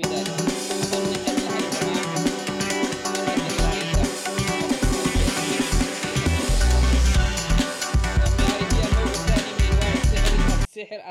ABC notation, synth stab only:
X:1
M:4/4
L:1/16
Q:"Swing 16ths" 1/4=135
K:Em
V:1 name="Synth stab"
[G,DF] z2 [G,DF]2 z [G,DF] z [G,DF]2 z [G,DF]2 [G,DF] z2 | [G,DF] z2 [G,DF]2 z [G,DF] z [G,DF]2 z [G,DF]2 [G,DF] z2 | [G,DF] z2 [G,DF]2 z [G,DF] z [G,DF]2 z [G,DF]2 [G,DF] z2 | [G,DF] z2 [G,DF]2 z [G,DF] z [G,DF]2 z [G,DF]2 [G,DF] z2 |
[G,DF] z2 [G,DF]2 z [G,DF] z [G,DF]2 z [G,DF]2 [G,DF] z2 | [G,DF] z2 [G,DF]2 z [G,DF] z [G,DF]2 z [G,DF]2 [G,DF] z2 |]